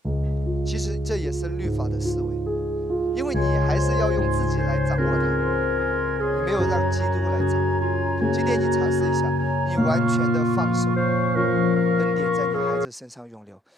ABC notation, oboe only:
X:1
M:4/4
L:1/8
Q:1/4=75
K:Db
V:1 name="Oboe"
z8 | a a a a a a a a | a a a a a a a a | f f f f f f f f |]